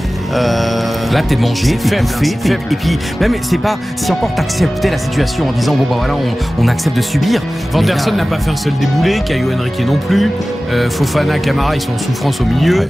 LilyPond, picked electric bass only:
\new Staff \with { instrumentName = "Picked electric bass" } { \clef bass \time 4/4 \key fis \mixolydian \tempo 4 = 75 fis,16 r16 fis,16 fis,16 r16 dis,8 r16 ais,4. cis,16 r16 | b,,8 r8. gis,,8. b,,16 gis,,16 b,,8 r4 | e,8 r8. e16 b,,16 gis,16 r16 gis,8 r8 cis,16 fis,8~ | fis,4~ fis,16 dis,8. fis,16 dis,16 fis,8 r8 e,8 | }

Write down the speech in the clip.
Euh, Là, t'es mangé, c'est t'es faible, bouffé, hein, c'est t'es- faible. et puis même c'est pas si encore t'acceptais la situation en disant bon bah voilà on, on accepte de subir. Vanderson Mais là, n'a pas fait un seul déboulé, Caio Henrique non plus. Euh, Fofana, Camara, ils sont en souffrance au milieu.